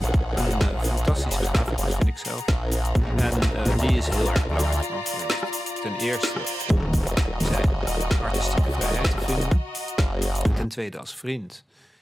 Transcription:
Already playing: G#4 F#5
0.04 A#1, closed hi-hat, shaker
0.14 kick, closed hi-hat, shaker
0.27 A#5
0.37 F#1, cross-stick, open hi-hat, shaker
0.51 closed hi-hat, shaker
0.61 kick, snare, closed hi-hat, shaker
0.74 A#1
0.84 open hi-hat, shaker
0.97 closed hi-hat, shaker
1.08 C#2, kick, closed hi-hat, shaker
1.31 F#1, open hi-hat, shaker
1.44 closed hi-hat, shaker
1.54 A#1, kick, cross-stick, snare, closed hi-hat, shaker
1.68 cross-stick
1.78 F#1, open hi-hat, shaker
1.91 closed hi-hat, shaker
2.01 kick, closed hi-hat, shaker
2.25 open hi-hat, shaker
2.38 closed hi-hat, shaker
2.48 A#1, kick, snare, closed hi-hat, shaker
2.72 open hi-hat, shaker
2.85 closed hi-hat, shaker
2.95 A#1 F4, kick, closed hi-hat, shaker
3.19 kick, open hi-hat, shaker
3.32 B1, closed hi-hat, shaker
3.42 A#1, kick, snare, closed hi-hat, shaker
3.65 A#1, open hi-hat, shaker
3.79 D2 D5, closed hi-hat, shaker
3.89 kick, closed hi-hat, shaker
4.12 A#1, cross-stick, open hi-hat, shaker
4.26 closed hi-hat, shaker
4.36 kick, snare, closed hi-hat, shaker
4.49 D2
4.59 open hi-hat, shaker
4.72 closed hi-hat, shaker
4.83 closed hi-hat, shaker
5.06 open hi-hat, shaker
5.19 closed hi-hat, shaker
5.30 cross-stick, snare, closed hi-hat, shaker
5.43 cross-stick
5.53 open hi-hat, shaker
5.66 closed hi-hat, shaker
5.76 closed hi-hat, reverse cymbal, shaker
6.00 open hi-hat, shaker
6.13 closed hi-hat, shaker
6.23 snare, closed hi-hat, shaker
6.36 cross-stick
6.47 open hi-hat, shaker
6.60 closed hi-hat, shaker
6.70 D#1 F#4, kick, closed hi-hat, shaker
6.80 D#5
6.93 kick, open hi-hat, shaker
7.07 F1, closed hi-hat, shaker
7.17 D#1, kick, snare, closed hi-hat, shaker
7.40 D#1, open hi-hat, shaker
7.54 F#1, closed hi-hat, shaker
7.64 kick, closed hi-hat, shaker
7.87 D#1, cross-stick, open hi-hat, shaker
8.01 closed hi-hat, shaker
8.11 kick, snare, closed hi-hat, shaker
8.24 F#1
8.34 open hi-hat, shaker
8.47 closed hi-hat, shaker
8.57 C#2, kick, closed hi-hat, shaker
8.81 D#1, open hi-hat, shaker
8.94 closed hi-hat, shaker
9.04 F#1, kick, cross-stick, snare, closed hi-hat, shaker
9.18 cross-stick
9.28 D#1, open hi-hat, shaker
9.41 closed hi-hat, shaker
9.51 kick, closed hi-hat, shaker
9.75 open hi-hat, shaker
9.88 closed hi-hat, shaker
9.98 F#1, kick, snare, closed hi-hat, shaker
10.22 open hi-hat, shaker
10.35 closed hi-hat, shaker
10.45 G#1 G#4, kick, closed hi-hat, shaker

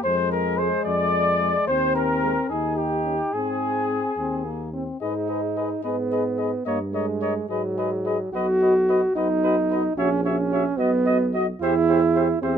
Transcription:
0.03 F2 G#3 C5
0.31 A#4
0.58 G#3 C5
0.84 F2 D5
1.41 G#3
1.67 D#2 C4 C5
1.95 A#4
2.23 G#3
2.49 D#2 D#4 G#4
2.76 G4
3.05 C#4
3.33 G#2 C4 G#4
3.90 C4
4.17 D#2 C4
4.45 A#3
4.74 C4
5.01 G#2 D#4 G#4 B4 D#5
5.28 G#4 B4 D#5
5.56 G#4 B4 D#5
5.83 G#2 B3 G#4 B4 D#5
6.11 G#4 B4 D#5
6.38 G#4 B4 D#5
6.65 G2 A#3 A#4 C#5 D#5
6.93 G#3 A#4 C#5 D#5
7.21 A#4 C#5 D#5
7.49 G#2 F#3 G#4 B4 D#5
7.77 G#4 B4 D#5
8.05 G#4 B4 D#5
8.33 B1 F#4 B4 D#5
8.62 F#4 B4 D#5
8.89 F#4 B4 D#5
9.16 B1 D#4 F#4 B4 D#5
9.43 F#4 B4 D#5
9.70 F#4 B4 D#5
9.97 A#1 C#4 F#4 C#5 E5
10.23 C#4 F#4 C#5 E5
10.51 F#4 C#5 E5
10.77 B1 B3 F#4 D#5
11.06 F#4 D#5
11.34 F#4 D#5
11.61 E2 E4 G4 C5 E5
11.88 G4 C5 E5
12.15 G4 C5 E5
12.42 E2 C4 G4 C5 E5

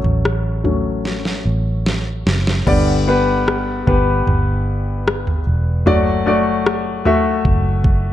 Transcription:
Already playing: F#3 A3 C#4 A4
0.04 A1, floor tom
0.25 cross-stick
0.64 F#3 A3 C#4, floor tom
1.05 snare
1.25 snare
1.45 A1
1.86 snare
2.26 F#1, snare
2.47 snare
2.67 G1 G2 D3 B3 G4 D5, kick, floor tom, crash
3.07 B3 G4 B4
3.48 cross-stick
3.87 G1 B3 G4 B4, kick, floor tom
4.27 G1, floor tom
5.08 cross-stick
5.27 floor tom
5.47 E1
5.86 F#1 F#3 A3 F#4 D5, floor tom
6.26 A3 F#4 D5
6.66 cross-stick
7.05 A3 F#4 E5, floor tom
7.45 F#1, kick, floor tom
7.84 kick

